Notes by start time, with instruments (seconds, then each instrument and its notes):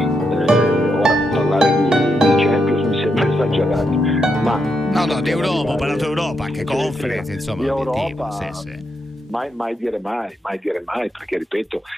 Already playing: steel-string acoustic guitar E2 D3 A3 D4 F#4
0.20 steel-string acoustic guitar F#2
0.47 steel-string acoustic guitar G2 A#3 D4 G4, five-string banjo D5
1.04 steel-string acoustic guitar D4, five-string banjo A5
1.31 steel-string acoustic guitar D3 G4
1.61 steel-string acoustic guitar A#3, five-string banjo G5
1.91 steel-string acoustic guitar D4, five-string banjo F#5
2.20 steel-string acoustic guitar G2 A#3 D4 G4, five-string banjo G5
2.84 steel-string acoustic guitar D4
3.17 steel-string acoustic guitar D3 G4
3.50 steel-string acoustic guitar F#2
3.87 steel-string acoustic guitar E2
4.23 steel-string acoustic guitar D2, five-string banjo F#5
4.34 steel-string acoustic guitar D3
4.45 steel-string acoustic guitar A3
4.54 steel-string acoustic guitar D4
4.64 steel-string acoustic guitar F#4